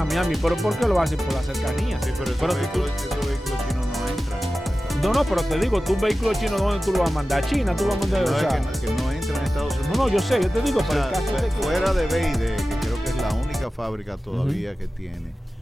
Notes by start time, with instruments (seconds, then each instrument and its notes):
Already playing: string machine B4 B5
0.00 fm bass A1
0.10 grand piano A2 C4 G4 A4 D5, open hi-hat, tambourine, shaker
0.23 snare, closed hi-hat, shaker
0.34 fm bass A1, kick, snare, closed hi-hat, tambourine, shaker
0.47 grand piano A2 C4 G4 A4 A5, digital synth lead G4, closed hi-hat
0.58 fm bass A2, grand piano D3 C4 G4 A4 G5, open hi-hat, tambourine, shaker
0.71 grand piano D3 C4 G4 A4 E5, closed hi-hat, shaker
0.82 fm bass D2, grand piano D3 C4 F#4 D5, kick, closed hi-hat, tambourine, shaker
0.95 closed hi-hat
1.06 kick, open hi-hat, tambourine, shaker
1.19 fm bass D2, grand piano D3 C4 F#4 A4 D5, digital synth lead A4, closed hi-hat, shaker
1.30 digital synth lead A4, kick, snare, closed hi-hat, tambourine, shaker
1.43 closed hi-hat
1.54 fm bass D2, digital synth lead A4, open hi-hat, tambourine, shaker
1.67 grand piano D3 C4 F#4 A4 D5, closed hi-hat, shaker
1.78 kick, closed hi-hat, tambourine, shaker
1.91 fm bass D2, closed hi-hat
2.02 grand piano D3 C4 F#4 A4 C5, kick, open hi-hat, tambourine, shaker
2.15 closed hi-hat, shaker
2.26 fm bass D2, kick, snare, closed hi-hat, tambourine, shaker
2.38 grand piano C4 F#4 A4 F#5, snare, closed hi-hat
2.50 fm bass G2, grand piano G2 B3 F4 G4 E5, open hi-hat, tambourine, shaker
2.63 grand piano G2 B3 F4 G4 D5, snare, closed hi-hat, shaker
2.74 fm bass G1, grand piano G2 B3 F4 G4, kick, closed hi-hat, tambourine, shaker
2.86 snare, closed hi-hat
2.98 open hi-hat, tambourine, shaker
3.11 fm bass G1, grand piano G2 B3 F4 G4 D5, digital synth lead A4, closed hi-hat, shaker
3.22 kick, snare, closed hi-hat, tambourine, shaker
3.35 closed hi-hat
3.46 fm bass G1, digital synth lead G4, open hi-hat, tambourine, shaker
3.59 grand piano G2 B3 F4 G4 D5, snare, closed hi-hat, shaker
3.70 kick, closed hi-hat, tambourine, shaker
3.83 fm bass G1, closed hi-hat
3.94 grand piano G2 B3 F4 G4 B4, open hi-hat, tambourine, shaker
4.07 snare, closed hi-hat, shaker
4.18 fm bass G1, kick, snare, closed hi-hat, tambourine, shaker
4.31 grand piano B3 F4 G4 F5, closed hi-hat
4.42 fm bass F2, grand piano F3 C4 F4 A4 F5, snare, open hi-hat, tambourine, shaker
4.55 grand piano F3 C4 F4 A4 E5, closed hi-hat, shaker
4.66 fm bass F1, grand piano F3 C4 F4 A4 E5, kick, closed hi-hat, tambourine, shaker
4.79 closed hi-hat
4.90 digital synth lead D4, kick, open hi-hat, tambourine, shaker
5.03 fm bass F1, grand piano F3 C4 F4 A4 E5, digital synth lead D4, closed hi-hat, shaker
5.14 kick, snare, closed hi-hat, tambourine, shaker
5.27 digital synth lead E4, closed hi-hat
5.38 fm bass F1, open hi-hat, tambourine, shaker
5.51 grand piano F3 C4 F4 A4 E5, closed hi-hat, shaker
5.62 kick, closed hi-hat, tambourine, shaker
5.75 fm bass F1, closed hi-hat
5.86 grand piano F3 C4 F4 A4 D5, kick, open hi-hat, tambourine, shaker
5.99 closed hi-hat, shaker
6.10 fm bass F2, kick, snare, closed hi-hat, tambourine, shaker
6.23 grand piano F3 C4 F4 A4 G5, snare, closed hi-hat, tambourine
6.34 fm bass F1, grand piano A2 C4 F4 A4 F5, snare, open hi-hat, tambourine, shaker
6.47 grand piano A2 C4 F4 A4 E5, snare, closed hi-hat, tambourine, shaker
6.57 fm bass A1, grand piano A2 C4 G4 A4 E5, string machine A4 A5, kick, closed hi-hat, tambourine, shaker
6.71 snare, closed hi-hat
6.82 open hi-hat, tambourine, shaker
6.95 fm bass A1, grand piano A2 C4 G4 A4 E5, digital synth lead A4, closed hi-hat, shaker
7.06 kick, snare, closed hi-hat, tambourine, shaker
7.19 closed hi-hat
7.30 fm bass A1, digital synth lead G4, open hi-hat, tambourine, shaker
7.43 grand piano A2 C4 G4 A4 E5, snare, closed hi-hat, shaker
7.54 kick, closed hi-hat, tambourine, shaker
7.67 fm bass A1, closed hi-hat
7.78 grand piano A2 C4 G4 A4 D5, open hi-hat, tambourine, shaker
7.91 snare, closed hi-hat, shaker
8.02 fm bass A1, kick, snare, closed hi-hat, tambourine, shaker
8.15 grand piano A2 C4 G4 A4 A5, digital synth lead G4, closed hi-hat
8.26 fm bass A2, grand piano D3 C4 G4 A4 G5, open hi-hat, tambourine, shaker
8.39 grand piano D3 C4 G4 A4 E5, closed hi-hat, shaker
8.50 fm bass D2, grand piano D3 F#4 A4 D5, kick, closed hi-hat, tambourine, shaker
8.63 closed hi-hat
8.74 kick, open hi-hat, tambourine, shaker
8.87 fm bass D2, grand piano D3 C4 F#4 A4 D5, digital synth lead A4, closed hi-hat, shaker
8.98 digital synth lead A4, kick, snare, closed hi-hat, tambourine, shaker
9.11 closed hi-hat
9.22 fm bass D2, digital synth lead A4, open hi-hat, tambourine, shaker
9.35 grand piano D3 C4 F#4 A4 D5, closed hi-hat, shaker
9.46 kick, closed hi-hat, tambourine, shaker
9.59 fm bass D2, closed hi-hat
9.70 grand piano D3 C4 F#4 A4 C5, kick, open hi-hat, tambourine, shaker
9.83 closed hi-hat, shaker
9.94 fm bass D2, kick, snare, closed hi-hat, tambourine, shaker
10.07 grand piano C4 F#4 A4 F#5, snare, closed hi-hat
10.18 fm bass G2, grand piano G2 B3 F4 G4 E5, open hi-hat, tambourine, shaker
10.31 grand piano G2 B3 F4 G4 D5, snare, closed hi-hat, shaker
10.42 fm bass G1, grand piano G2 B3 F4 G4 D5, kick, closed hi-hat, tambourine, shaker
10.55 snare, closed hi-hat
10.66 open hi-hat, tambourine, shaker
10.79 fm bass G1, grand piano G2 B3 F4 G4 D5, digital synth lead A4, closed hi-hat, shaker
10.90 kick, snare, closed hi-hat, tambourine, shaker
11.03 closed hi-hat
11.14 fm bass G1, digital synth lead G4, open hi-hat, tambourine, shaker
11.27 grand piano G2 B3 F4 G4 D5, snare, closed hi-hat, shaker
11.38 kick, closed hi-hat, tambourine, shaker
11.51 fm bass G1, closed hi-hat
11.62 grand piano G2 B3 F4 G4 B4, open hi-hat, tambourine, shaker
11.75 snare, closed hi-hat, shaker
11.86 fm bass G1, kick, snare, closed hi-hat, tambourine, shaker
11.99 grand piano B3 F4 G4 F5, closed hi-hat
12.09 fm bass F2, grand piano F3 C4 F4 A4 F5, open hi-hat, tambourine, shaker
12.23 grand piano F3 C4 F4 A4 E5, closed hi-hat, shaker
12.34 fm bass F1, grand piano F3 C4 F4 A4 E5, kick, closed hi-hat, tambourine, shaker
12.47 closed hi-hat
12.58 digital synth lead D4, kick, open hi-hat, tambourine, shaker
12.71 fm bass F1, grand piano F3 C4 F4 A4 E5, digital synth lead D4, closed hi-hat, shaker
12.82 kick, snare, closed hi-hat, tambourine, shaker
12.95 digital synth lead E4, closed hi-hat
13.06 fm bass F1, open hi-hat, tambourine, shaker
13.19 grand piano F3 C4 F4 A4 E5, closed hi-hat, shaker
13.30 kick, closed hi-hat, tambourine, shaker
13.43 fm bass F1, closed hi-hat
13.54 grand piano F3 C4 F4 A4 D5, kick, open hi-hat, tambourine, shaker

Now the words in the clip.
a Miami. ¿Pero por qué lo hacen? Por la cercanía. Sí, pero esos, tú- vehículos, esos vehículos chinos no entran a Estados No, Unidos. no, pero te digo, tú un vehículo chino, ¿dónde tú lo vas a mandar? ¿A China? No, ¿Tú vas a mandar? no, o es sea, que, no, que no entran a Estados Unidos. no, no, yo sé, yo te digo, O para sea, el caso de que... Fuera de BID, que creo que es la única fábrica todavía que tiene,